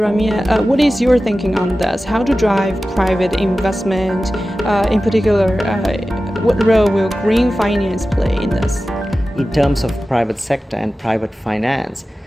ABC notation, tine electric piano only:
X:1
M:4/4
L:1/8
Q:"Swing 16ths" 1/4=119
K:Gm
V:1 name="Tine electric piano"
[G,B,DFB]3 [G,B,DFG] z4 | [G,B,DFB]3 [G,B,DFB] [G,B,DFc]4 | [DFB]3 [DFG] z4 | [DFB]3 [DFB] [DFc]4 |
[G,B,DFB]3 [G,B,DFG] z4 |]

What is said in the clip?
Ramiah, uh, what is your thinking on this? How to drive private investment? Uh, in particular, uh, what role will green finance play in this? In terms of private sector and private finance,